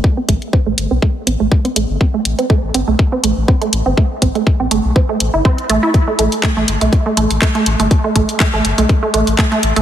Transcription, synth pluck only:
X:1
M:4/4
L:1/16
Q:"Swing 16ths" 1/4=122
K:Am
V:1 name="Synth pluck"
z C A, z C A, z C A, z C A, z C A, z | C A, z C A, z C A, z C A, z C A, z C | A, z C A, z C A, z C A, z E C z A, E | z A, A, z A, A, z A, z A, A, z A, A, z A, |
z A, A, z A, A, z A, z A, A, z A, A, z A, |]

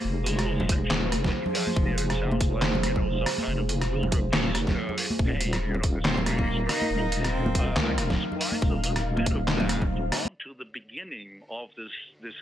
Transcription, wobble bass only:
X:1
M:4/4
L:1/8
Q:"Swing 16ths" 1/4=140
K:Fm
V:1 name="Wobble bass" clef=bass
F,,,4 E,,, F,,, z2 | F,,,6- F,,, z | F,,,4 E,,, F,,, z2 | E,,,6- E,,, z |
E,,,4 D,, E,,, z2 | E,,,6- E,,, z |]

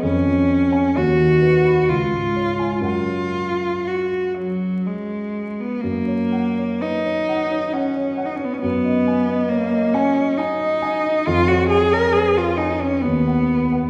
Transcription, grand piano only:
X:1
M:3/4
L:1/16
Q:1/4=66
K:F#
V:1 name="Grand piano"
E,, E, c g D,, D, B b C,, G,, c g | [F,,Acf]12 | F,, c f c B c f c f c f c | F,, d g d c d g d g d g d |
E,, c g c B z g c D,, f b f |]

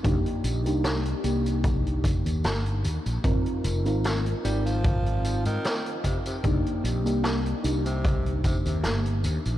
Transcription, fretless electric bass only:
X:1
M:4/4
L:1/16
Q:"Swing 16ths" 1/4=75
K:Ablyd
V:1 name="Fretless electric bass" clef=bass
C,, z B,,, C,,2 z C,,4 z E,, G,,,2 E,, B,,, | A,,, z F,,, A,,,2 z A,,,4- A,,, A,, z4 | C,, z B,,, C,,2 z C,,4 z E,, G,,,2 E,, B,,, |]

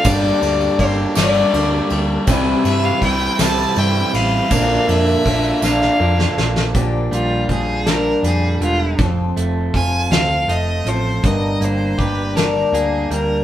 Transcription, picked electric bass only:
X:1
M:6/8
L:1/8
Q:3/8=54
K:Bblyd
V:1 name="Picked electric bass" clef=bass
G,,, D,, G,,, G,,, D,, D,, | C,, G,, C,, C,, G,, A,,, | B,,, F,, B,,, B,,, F,, B,,, | B,,, B,,, B,,,2 F,, E,,, |
F,,, F,,, F,,, D,, F,,, A,,, | G,,, G,,, G,,,2 D,, D,, |]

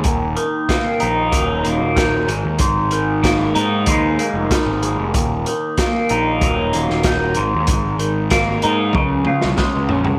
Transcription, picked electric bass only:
X:1
M:4/4
L:1/16
Q:1/4=94
K:Ebm
V:1 name="Picked electric bass" clef=bass
E,,,2 z4 B,,,2 E,,,2 E,,, E,,,3 A,,, E,, | A,,,6 A,,2 E,,2 z F,,, z A,,,2 F,,, | E,,,2 z4 B,,,2 E,,,2 E,,, E,,,3 A,,, E,, | A,,,6 A,,2 D,,2 z =C,, z D,, B,,, C,, |]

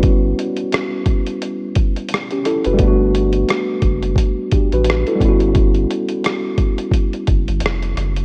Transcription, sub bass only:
X:1
M:4/4
L:1/16
Q:"Swing 16ths" 1/4=87
K:Amix
V:1 name="Sub bass" clef=bass
G,,,2 z12 z F,,, | G,,,4 z2 F,,,2 z3 A,,,2 z G,,,2- | G,,,2 z8 F,,, G,,, =F,,,2 ^F,,,2 |]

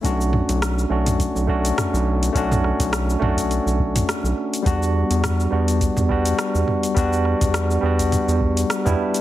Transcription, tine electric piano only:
X:1
M:4/4
L:1/16
Q:"Swing 16ths" 1/4=104
K:Edor
V:1 name="Tine electric piano"
[A,CDF]6 [A,CDF]4 [A,CDF] z4 z | [A,CDF]6 [A,CDF]6- [A,CDF] z3 | [G,B,DF]6 [G,B,DF]4 [G,B,DF] z4 z | [G,B,DF]6 [G,B,DF]6- [G,B,DF] [G,B,DE] z2 |]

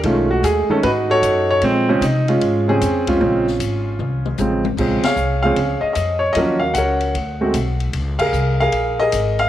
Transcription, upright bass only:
X:1
M:4/4
L:1/8
Q:"Swing" 1/4=152
K:Bbm
V:1 name="Upright bass" clef=bass
=B,,,2 ^D,, z ^G,,2 ^F,,2 | B,,2 C,2 A,,2 F,,2 | B,,,2 A,,,2 C,,2 =A,,,2 | B,,, z C,,2 D,, z F,,2 |
E,,2 D,,2 =D,,2 _C,,2 | D,,2 C,,2 B,,,2 A,,,2 |]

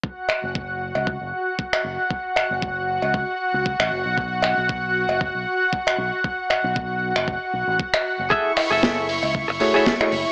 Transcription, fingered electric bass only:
X:1
M:4/4
L:1/16
Q:"Swing 16ths" 1/4=116
K:F#m
V:1 name="Fingered electric bass" clef=bass
z3 F,,,4 C,,2 F,,, z4 F,,, z | z3 F,,,4 C,,2 z2 C,,2 A,,, F,,, B,,,- | B,,,3 B,,,4 F,,,2 B,,, z4 B,,, z | z3 B,,,4 F,,,2 z B,,, A,,, z3 F,,, |
z3 F,,,4 C,,2 F,,, z4 F,,, z |]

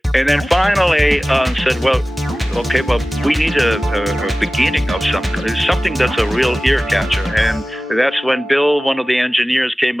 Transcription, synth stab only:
X:1
M:4/4
L:1/16
Q:1/4=127
K:Dm
V:1 name="Synth stab"
z16 | z16 | [DFA] z2 [DFA] z2 [DFA] z2 [DFA] z2 [DFA] z3 | [DFA] z2 [DFA] z2 [DFA] z2 [DFA] z [DFA] z2 [DFA]2 |
z16 |]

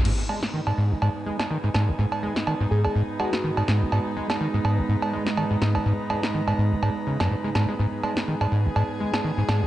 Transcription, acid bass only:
X:1
M:4/4
L:1/16
Q:"Swing 16ths" 1/4=124
K:G#m
V:1 name="Acid bass" clef=bass
G,, z G, z D, G,, G,, G,,, G,, z G, z D, G,, G,, G,,, | G,, z G, z D, G,, G,, G,,, G,, z G, z D, G,, G,, G,,, | G,, z G, z D, G,, G,, G,,, G,, z G, z D, G,, G,, G,,, | G,, z G, z D, G,, G,, G,,, G,, z C, F,, G,, G, G,, G, |
G,, z G, z D, G,, G,, G,,, G,, z G, z D, G,, G,, G,,, |]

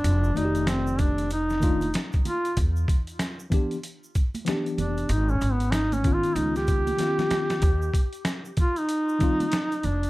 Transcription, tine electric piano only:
X:1
M:4/4
L:1/8
Q:"Swing 16ths" 1/4=95
K:Ephr
V:1 name="Tine electric piano"
z [_E,A,^FGd]3 z [E,A,D=F] z2 | z3 [E,B,DG] z2 [E,B,DG]2 | z3 [_E,_C_DF]3 [E,CDF]2 | z4 z [_E,G,CF] z2 |]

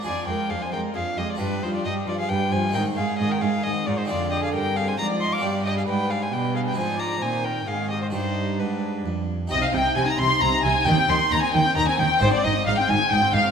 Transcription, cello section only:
X:1
M:3/4
L:1/8
Q:1/4=133
K:Cm
V:1 name="Cello section" clef=bass
F,, F,, F,, F,, F,, F,, | G,, G,, G,, G,, G,, G,, | A,, A,, A,, A,, A,, A,, | F,,2 G,,2 A,,2 |
G,,2 A,,2 =B,,2 | A,,2 B,,2 A,,2 | G,,2 A,,2 F,,2 | C, C, C, C, C, C, |
E, E, E, E, E, E, | A,, A,, A,, A,, A,, A,, |]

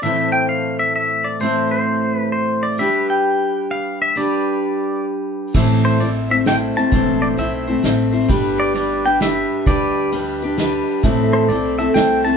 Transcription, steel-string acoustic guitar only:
X:1
M:3/4
L:1/8
Q:"Swing" 1/4=131
K:Am
V:1 name="Steel-string acoustic guitar"
[A,,E,A,CEc]6 | [A,,E,A,CEc]6 | [G,DGB]6 | [G,DGB]6 |
[A,,E,A,CEc]2 [A,CEc] [A,CEc] [A,CEc] [A,CEc] | [A,,E,A,CEc]2 [A,CEc] [A,CEc] [A,CEc] [A,CEc] | [G,DGB]2 [G,DGB] [DGB] [G,DGB]2 | [G,DGB]2 [G,DGB] [DGB] [G,DGB]2 |
[A,,E,A,CEA]2 [A,CEA] [A,CEA] [A,CEA] [A,CEA] |]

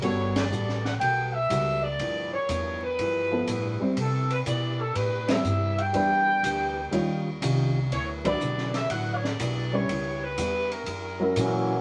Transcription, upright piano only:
X:1
M:4/4
L:1/8
Q:"Swing" 1/4=122
K:Glyd
V:1 name="Upright piano"
[G,B,FA] z6 z | z4 z [=F,B,EA] z [G,=CE=c] | z4 z [G,=CEB] z2 | [G,DEB]3 z [G,_E=F_d] z3 |
z [F,DEB] z4 z [G,CEB] | z4 z [F,CE^A] z2 |]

